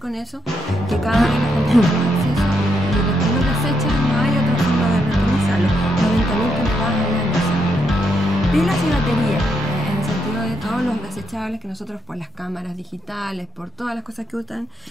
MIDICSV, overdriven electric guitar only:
0, 0, Header, 1, 2, 480
1, 0, Start_track
1, 0, Key_signature, -1, "minor"
1, 0, Tempo, 688863
1, 792, Time_signature, 4, 2, 24, 8
1, 5593, Tempo, 681818
1, 10162, End_track
2, 0, Start_track
2, 0, Title_t, "Overdriven electric guitar"
2, 0, Program_c, 0, 29
2, 785, Note_on_c, 0, 38, 112
2, 1263, Note_off_c, 0, 38, 0
2, 1267, Note_on_c, 0, 41, 108
2, 1547, Note_off_c, 0, 41, 0
2, 1559, Note_on_c, 0, 38, 71
2, 1649, Note_off_c, 0, 38, 0
2, 1652, Note_on_c, 0, 43, 103
2, 2029, Note_off_c, 0, 43, 0
2, 2039, Note_on_c, 0, 41, 105
2, 2368, Note_off_c, 0, 41, 0
2, 2376, Note_on_c, 0, 38, 103
2, 2699, Note_off_c, 0, 38, 0
2, 2708, Note_on_c, 0, 38, 107
2, 3182, Note_off_c, 0, 38, 0
2, 3185, Note_on_c, 0, 41, 107
2, 3468, Note_off_c, 0, 41, 0
2, 3471, Note_on_c, 0, 38, 72
2, 3562, Note_off_c, 0, 38, 0
2, 3564, Note_on_c, 0, 43, 103
2, 3946, Note_off_c, 0, 43, 0
2, 3959, Note_on_c, 0, 41, 102
2, 4289, Note_off_c, 0, 41, 0
2, 4298, Note_on_c, 0, 38, 104
2, 4630, Note_off_c, 0, 38, 0
2, 4638, Note_on_c, 0, 38, 109
2, 5109, Note_off_c, 0, 38, 0
2, 5112, Note_on_c, 0, 41, 108
2, 5390, Note_off_c, 0, 41, 0
2, 5397, Note_on_c, 0, 38, 79
2, 5490, Note_off_c, 0, 38, 0
2, 5493, Note_on_c, 0, 43, 103
2, 5871, Note_off_c, 0, 43, 0
2, 5879, Note_on_c, 0, 41, 112
2, 6210, Note_off_c, 0, 41, 0
2, 6217, Note_on_c, 0, 38, 106
2, 6539, Note_off_c, 0, 38, 0
2, 6547, Note_on_c, 0, 38, 108
2, 7028, Note_off_c, 0, 38, 0
2, 7034, Note_on_c, 0, 41, 104
2, 7315, Note_off_c, 0, 41, 0
2, 7320, Note_on_c, 0, 38, 74
2, 7413, Note_off_c, 0, 38, 0
2, 7416, Note_on_c, 0, 43, 108
2, 7794, Note_off_c, 0, 43, 0
2, 7801, Note_on_c, 0, 41, 104
2, 7895, Note_off_c, 0, 41, 0
2, 7900, Note_on_c, 0, 43, 98
2, 8133, Note_off_c, 0, 43, 0
2, 8139, Note_on_c, 0, 38, 106
2, 8273, Note_off_c, 0, 38, 0
2, 8276, Note_on_c, 0, 43, 101
2, 8468, Note_off_c, 0, 43, 0
2, 10162, End_track
0, 0, End_of_file